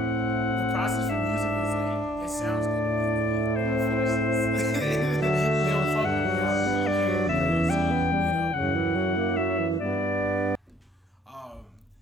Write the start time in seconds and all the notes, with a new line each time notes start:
Already playing: A2 C4 E4 F#5
1.09 G#2 D4 E5
2.33 A2 E4 D5
3.56 C4 C5
4.80 A2 D3 F#4 D5
5.02 D3
5.22 F#3 E5
5.43 A3
5.64 F#3
5.85 D3
6.04 G2 D3 D4 F#5
6.26 F#3
6.46 G3
6.67 B3
6.87 G3 D5
7.07 F#3
7.27 E2 C#3 C#4 E5
7.50 E3
7.70 G3 G5
7.91 B3
8.12 G3
8.32 E3
8.53 F#2 C#3 E4 F#5
8.75 E3
8.96 F#3
9.17 A#3
9.37 F#3 E5
9.58 E3
9.79 G2 B3 D4 D5